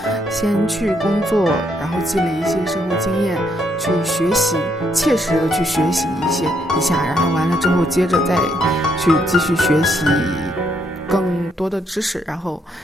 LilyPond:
\new Staff \with { instrumentName = "Upright piano" } { \time 3/4 \key a \mixolydian \tempo 4 = 125 << { e''8 cis''4~ cis''16 e''16 d''8 cis''8 | d''8 e''8 gis''8 fis''8 e''8 d''8 | cis''8 c''8 b'8 cis''8 d''8 cis''8 | b'8 cis''4 d''8 e''8 fis''8 |
\key b \lydian gis''8 gis''8 ais''8 b''8 cis'''8 b''8 | cis'''8. cis'''16 eis'''4 dis'''8 cis'''8 | b''8 cis'''8 dis'''8 eis'''8 fis'''8 gis'''8 | fis'''2. | } \\ { a,4 <e e' a'>4 <e e' a'>4 | e,4 <e e' gis'>4 <e e' gis'>4 | a,4 <e e' a'>4 <e e' a'>4 | a,4 <e e' a'>4 <e e' a'>4 |
eis,4 <eis cis' gis'>4 <eis cis' gis'>4 | eis,4 <eis cis' gis'>4 <eis cis' gis'>4 | dis,4 <fis fis' b'>4 <fis fis' b'>4 | dis,4 <fis fis' b'>4 <fis fis' b'>4 | } >> }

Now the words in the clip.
先去工作，然后积累一些社会经验，去学习，切实的去学习一些一下，然后完了之后，接着再去继续学习更多的知识，然后